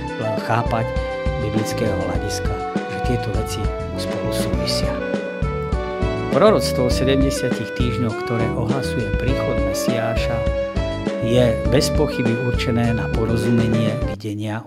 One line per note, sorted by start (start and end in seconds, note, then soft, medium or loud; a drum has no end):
0.00 0.41 E3 medium
0.00 0.42 C4 medium
0.00 0.42 D4 medium
0.00 0.93 A4 medium
0.00 0.43 B4 medium
0.00 0.93 A5 medium
0.08 0.22 B4 medium
0.08 closed hi-hat medium
0.21 0.41 E5 medium
0.21 muted fingered electric bass stroke soft
0.21 closed hi-hat soft
0.37 0.70 D5 medium
0.37 snare loud
0.51 closed hi-hat soft
0.66 0.90 B1 medium
0.66 1.57 C5 medium
0.66 kick medium
0.66 closed hi-hat medium
0.81 closed hi-hat soft
0.96 2.13 G4 medium
0.96 2.13 G5 medium
0.96 kick medium
0.96 closed hi-hat medium
1.11 muted fingered electric bass stroke soft
1.11 closed hi-hat soft
1.26 1.50 D2 medium
1.26 kick medium
1.26 closed hi-hat medium
1.41 closed hi-hat soft
1.54 1.76 E3 medium
1.54 1.77 C4 medium
1.54 1.77 D4 medium
1.54 1.78 B4 medium
1.54 2.18 C5 medium
1.54 snare medium
1.70 1.83 A1 medium
1.70 closed hi-hat soft
1.82 2.09 F1 medium
1.82 2.05 E3 medium
1.82 2.06 C4 medium
1.82 2.06 D4 medium
1.82 2.07 B4 medium
1.82 closed hi-hat medium
2.01 closed hi-hat medium
2.13 2.51 F#1 medium
2.13 2.99 F#3 medium
2.13 3.00 C#4 medium
2.13 3.00 E4 medium
2.13 3.62 F#4 medium
2.13 3.01 A4 medium
2.13 2.48 B4 medium
2.13 3.61 F#5 medium
2.13 kick medium
2.13 closed hi-hat medium
2.29 closed hi-hat medium
2.45 2.77 A4 medium
2.45 kick medium
2.45 closed hi-hat medium
2.60 muted fingered electric bass stroke soft
2.60 closed hi-hat soft
2.75 3.34 B4 medium
2.75 snare loud
2.89 closed hi-hat soft
3.04 3.28 A1 medium
3.04 kick medium
3.04 closed hi-hat medium
3.19 closed hi-hat soft
3.34 3.46 E1 medium
3.34 3.91 A4 medium
3.34 kick medium
3.34 closed hi-hat medium
3.49 3.61 F#1 medium
3.49 closed hi-hat soft
3.64 4.51 E4 medium
3.64 4.51 E5 medium
3.64 kick medium
3.64 closed hi-hat medium
3.79 3.94 E1 medium
3.79 closed hi-hat soft
3.92 4.06 F#1 medium
3.92 4.14 F#3 medium
3.92 4.15 C#4 medium
3.92 4.15 E4 medium
3.92 4.16 A4 medium
3.97 4.58 C#5 medium
4.10 snare medium
4.22 4.47 A#1 medium
4.22 4.44 F#3 medium
4.22 4.45 C#4 medium
4.22 4.45 E4 medium
4.22 4.46 A4 medium
4.40 snare medium
4.51 4.89 B1 loud
4.51 5.37 F#3 medium
4.51 5.38 B3 medium
4.51 4.77 D4 medium
4.51 5.38 D4 medium
4.51 5.39 A4 medium
4.51 4.78 D5 loud
4.51 kick loud
4.51 crash medium
4.56 4.99 D5 medium
4.82 5.39 C#4 medium
4.82 5.39 C#5 medium
4.82 kick medium
4.82 closed hi-hat medium
4.99 5.41 B4 medium
4.99 muted fingered electric bass stroke soft
5.14 snare loud
5.14 closed hi-hat medium
5.42 5.66 D2 medium
5.42 5.66 B3 medium
5.42 5.75 A4 medium
5.42 5.66 B4 medium
5.42 kick medium
5.42 closed hi-hat medium
5.71 5.96 D4 medium
5.71 6.34 F#4 medium
5.71 5.95 D5 medium
5.71 kick loud
5.71 closed hi-hat medium
5.88 muted fingered electric bass stroke soft
5.99 6.26 A1 medium
5.99 6.64 F#3 medium
5.99 6.65 B3 medium
5.99 6.65 D4 medium
5.99 6.25 E4 medium
5.99 6.66 A4 medium
5.99 6.25 E5 loud
5.99 kick loud
5.99 closed hi-hat medium
6.17 closed hi-hat soft
6.31 6.93 C#5 medium
6.31 snare loud
6.31 closed hi-hat medium
6.47 6.59 B1 medium
6.62 6.85 D#2 medium
6.62 closed hi-hat medium
6.76 closed hi-hat medium
6.89 7.26 E2 loud
6.89 7.74 G3 medium
6.89 7.75 D4 medium
6.89 7.75 E4 medium
6.89 7.76 B4 medium
6.89 7.38 D5 loud
6.89 kick loud
6.89 closed hi-hat medium
7.21 kick medium
7.21 closed hi-hat medium
7.36 7.82 B4 loud
7.36 muted fingered electric bass stroke soft
7.51 snare loud
7.51 closed hi-hat medium
7.80 8.03 G2 medium
7.80 8.10 A4 medium
7.80 kick loud
7.80 closed hi-hat medium
8.09 8.53 F#4 loud
8.09 closed hi-hat medium
8.25 muted fingered electric bass stroke soft
8.38 8.63 D2 medium
8.38 9.02 G3 medium
8.38 9.02 D4 medium
8.38 9.03 E4 medium
8.38 9.04 B4 medium
8.38 closed hi-hat medium
8.69 9.31 B4 medium
8.69 snare loud
8.69 closed hi-hat medium
8.84 8.96 E2 medium
8.99 9.22 G#1 medium
8.99 closed hi-hat medium
9.14 kick medium
9.26 9.64 A1 medium
9.26 10.11 G3 medium
9.26 10.12 C#4 medium
9.26 9.52 E4 loud
9.26 10.13 E4 medium
9.26 10.13 A4 medium
9.26 9.75 C#5 loud
9.26 9.52 E5 loud
9.26 kick loud
9.26 closed hi-hat medium
9.58 10.14 C#4 medium
9.58 10.14 C#5 medium
9.58 kick loud
9.58 closed hi-hat medium
9.73 9.90 D5 loud
9.73 muted fingered electric bass stroke medium
9.88 10.19 E5 loud
9.88 snare loud
9.88 closed hi-hat medium
10.17 10.41 C#2 medium
10.17 10.41 B3 medium
10.17 10.41 B4 medium
10.17 10.77 C#5 loud
10.17 kick medium
10.17 open hi-hat medium
10.46 10.70 C#4 medium
10.46 10.70 C#5 loud
10.46 kick loud
10.46 closed hi-hat loud
10.62 muted fingered electric bass stroke soft
10.74 11.00 G1 loud
10.74 11.39 G3 medium
10.74 11.39 C#4 medium
10.74 11.40 E4 medium
10.74 11.00 E4 medium
10.74 11.40 A4 medium
10.74 11.00 E5 loud
10.74 kick loud
10.74 closed hi-hat medium
10.92 closed hi-hat soft
11.06 11.68 C#5 medium
11.06 snare loud
11.06 closed hi-hat medium
11.21 11.33 A1 medium
11.36 11.59 C#2 medium
11.36 open hi-hat medium
11.64 12.01 D2 loud
11.64 12.49 F#3 medium
11.64 12.50 B3 medium
11.64 12.50 D4 medium
11.64 12.51 A4 medium
11.64 12.13 D5 loud
11.64 kick loud
11.64 closed hi-hat medium
11.81 snare soft
11.95 kick medium
11.95 closed hi-hat medium
12.10 12.55 B4 loud
12.10 muted fingered electric bass stroke soft
12.25 snare loud
12.25 closed hi-hat medium
12.54 12.78 F#2 medium
12.54 12.83 A4 medium
12.54 kick medium
12.54 closed hi-hat medium
12.83 12.95 C#2 loud
12.83 13.13 B4 medium
12.83 closed hi-hat loud
12.99 13.10 D2 medium
13.11 13.76 F#3 medium
13.11 13.76 B3 medium
13.11 13.77 D4 medium
13.11 13.77 F#4 medium
13.11 kick medium
13.11 closed hi-hat medium
13.16 13.32 A4 medium
13.28 13.40 E2 loud
13.28 13.73 B4 medium
13.28 closed hi-hat soft
13.44 snare medium
13.58 13.70 D2 medium
13.58 snare medium
13.72 13.96 D3 medium
13.72 14.06 D5 loud
13.72 snare loud
13.87 snare loud
14.00 14.14 C2 medium
14.00 14.14 E3 medium
14.00 14.14 C4 medium
14.00 14.14 D4 medium
14.00 14.14 G4 medium
14.00 14.14 A4 medium
14.00 14.14 G5 loud
14.00 kick medium
14.00 closed hi-hat medium
14.05 14.14 C5 medium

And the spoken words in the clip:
chápať biblického hľadiska, že tieto veci spolu súvisia. Proroctvo o 70 týždňoch, ktoré ohlasuje príchod Mesiáša, je bez pochyby určené na porozumenie videnia